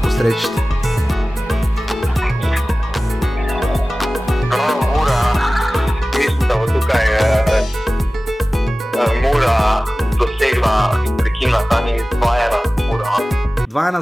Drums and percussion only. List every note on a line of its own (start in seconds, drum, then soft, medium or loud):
0.04 kick loud
0.04 high agogo medium
0.04 shaker medium
0.17 mid tom loud
0.30 shaker soft
0.44 cross-stick loud
0.44 high agogo medium
0.44 shaker medium
0.57 kick medium
0.57 low woodblock medium
0.57 shaker medium
0.71 high agogo medium
0.83 mid tom loud
0.83 open hi-hat medium
0.83 shaker medium
0.97 shaker medium
1.10 kick loud
1.10 high agogo medium
1.10 shaker medium
1.36 shaker medium
1.50 cross-stick loud
1.50 high agogo medium
1.50 shaker medium
1.63 kick medium
1.63 shaker medium
1.78 high agogo medium
1.89 clap loud
1.89 shaker medium
2.03 cross-stick loud
2.03 shaker medium
2.16 kick loud
2.16 high agogo medium
2.16 shaker medium
2.30 mid tom medium
2.42 shaker soft
2.57 high agogo medium
2.57 shaker medium
2.69 kick medium
2.69 cross-stick loud
2.69 low woodblock medium
2.69 shaker medium
2.83 high agogo medium
2.95 cross-stick medium
2.95 clap medium
2.95 mid tom loud
2.95 open hi-hat medium
2.95 shaker medium
3.10 shaker medium
3.22 kick loud
3.22 high agogo medium
3.22 shaker medium
3.49 shaker medium
3.62 cross-stick loud
3.62 high agogo medium
3.62 shaker medium
3.75 kick medium
3.75 shaker medium
3.90 high agogo medium
4.02 clap loud
4.02 shaker medium
4.15 cross-stick loud
4.15 shaker medium
4.28 kick loud
4.28 high agogo medium
4.28 shaker medium
4.42 mid tom medium
4.55 shaker soft
4.69 cross-stick loud
4.69 high agogo medium
4.69 shaker medium
4.82 kick medium
4.82 low woodblock medium
4.82 shaker medium
4.95 high agogo medium
5.08 mid tom loud
5.08 open hi-hat medium
5.08 shaker soft
5.22 shaker medium
5.34 kick loud
5.34 high agogo medium
5.34 shaker medium
5.61 shaker medium
5.74 cross-stick loud
5.74 high agogo medium
5.74 shaker medium
5.87 kick medium
5.87 low woodblock medium
5.87 shaker medium
6.03 high agogo medium
6.14 clap loud
6.14 open hi-hat medium
6.14 shaker medium
6.27 cross-stick loud
6.27 shaker medium
6.41 kick loud
6.41 high agogo medium
6.41 shaker medium
6.54 mid tom medium
6.67 shaker soft
6.81 high agogo medium
6.81 shaker medium
6.94 kick medium
6.94 cross-stick loud
6.94 low woodblock medium
6.94 shaker medium
7.08 high agogo medium
7.20 cross-stick loud
7.20 clap medium
7.20 mid tom medium
7.20 open hi-hat medium
7.20 shaker medium
7.34 kick medium
7.34 shaker medium
7.47 kick loud
7.47 crash medium
7.47 shaker medium
7.74 shaker medium
7.87 cross-stick loud
7.87 shaker medium
8.00 kick medium
8.00 shaker medium
8.27 shaker medium
8.40 cross-stick loud
8.40 shaker medium
8.53 kick loud
8.53 shaker medium
8.67 mid tom medium
8.79 shaker soft
8.93 cross-stick loud
8.93 shaker medium
9.06 kick medium
9.06 shaker medium
9.33 cross-stick medium
9.33 mid tom medium
9.33 shaker soft
9.47 shaker medium
9.59 kick loud
9.59 shaker medium
9.86 shaker medium
9.99 cross-stick loud
9.99 shaker medium
10.12 kick medium
10.12 shaker medium
10.39 shaker medium
10.52 cross-stick loud
10.52 shaker medium
10.66 kick loud
10.66 shaker medium
10.79 mid tom medium
10.92 shaker soft
11.06 shaker medium
11.19 kick medium
11.19 cross-stick medium
11.19 shaker medium
11.45 cross-stick medium
11.45 mid tom medium
11.45 shaker soft
11.59 shaker medium
11.72 kick loud
11.72 shaker medium
11.98 shaker soft
12.12 cross-stick loud
12.12 shaker medium
12.25 kick medium
12.25 shaker medium
12.51 shaker medium
12.64 cross-stick loud
12.64 shaker medium
12.78 kick loud
12.78 shaker medium
12.91 mid tom medium
13.04 shaker soft
13.18 cross-stick medium
13.18 shaker medium
13.31 kick medium
13.31 shaker medium
13.57 cross-stick medium
13.57 mid tom medium
13.57 shaker medium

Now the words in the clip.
postreči. Mislim, da bo tukaj eh, Mura dosegla in prekinila ta niz 2-1 Mura. 2-1